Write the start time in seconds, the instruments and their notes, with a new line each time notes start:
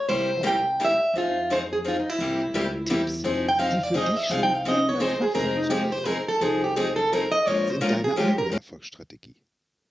0.09 upright bass C2, steel-string acoustic guitar C3 G3 A#3 E4 G4 C5
0.43 steel-string acoustic guitar C3 G3 A#3 E4 G4 G5
0.80 steel-string acoustic guitar C3 G3 A#3 E4 G4
0.85 steel-string acoustic guitar E5
1.14 upright bass F2, steel-string acoustic guitar F3 C4 D#4 G#4
1.18 steel-string acoustic guitar F4
1.50 steel-string acoustic guitar F3 C4 D#4 G#4 C5
1.73 steel-string acoustic guitar G#4
1.85 steel-string acoustic guitar F3 C4 D#4 F4 G#4
1.99 steel-string acoustic guitar D#4
2.10 steel-string acoustic guitar E4
2.19 upright bass C2, steel-string acoustic guitar C3 G3 A#3 E4 G4
2.54 upright bass C#2, steel-string acoustic guitar C3 G3 A#3 E4 G4
2.90 upright bass E2, steel-string acoustic guitar C3 G3 A#3 E4 G4
3.24 upright bass F1, steel-string acoustic guitar F3 C4 D#4 G#4
3.49 steel-string acoustic guitar G5
3.59 steel-string acoustic guitar F3 C4 D#4 G#4 F5
3.83 steel-string acoustic guitar D5
3.94 steel-string acoustic guitar F3 C4 D#4 G#4 D#5
4.17 steel-string acoustic guitar E5
4.30 upright bass C2, steel-string acoustic guitar F3 C4 D#4 G#4 F5
4.43 steel-string acoustic guitar G5
4.55 steel-string acoustic guitar F5
4.65 steel-string acoustic guitar F3 C4 D#4 G#4 D#5
4.89 steel-string acoustic guitar C#5
5.00 steel-string acoustic guitar F3 C4 D#4 G#4 C5
5.22 steel-string acoustic guitar G#4
5.34 upright bass F1, steel-string acoustic guitar F3 C4 D#4 G#4 A#4
5.57 steel-string acoustic guitar D#4
5.70 steel-string acoustic guitar F3 C4 D#4 G4 G#4
5.92 steel-string acoustic guitar C5
6.05 steel-string acoustic guitar F3 C4 D#4 G#4 A#4
6.28 steel-string acoustic guitar A4
6.41 upright bass C2, steel-string acoustic guitar F3 C4 D#4 G#4
6.64 steel-string acoustic guitar G4
6.76 steel-string acoustic guitar F3 C4 D#4 G#4
6.96 steel-string acoustic guitar A4
7.12 steel-string acoustic guitar F3 C4 D#4 G#4 A#4
7.32 steel-string acoustic guitar D#5
7.47 upright bass A#1, steel-string acoustic guitar F3 G#3 C#4 F4 A#4 C#5
7.70 steel-string acoustic guitar C5
7.81 steel-string acoustic guitar F3 G#3 C#4 F4 A#4
8.04 steel-string acoustic guitar G#4
8.16 steel-string acoustic guitar F3 G#3 C#4 F4 G4 A#4
8.38 steel-string acoustic guitar A#4
8.49 upright bass F1, steel-string acoustic guitar F3 G#3 C#4 F4 A#4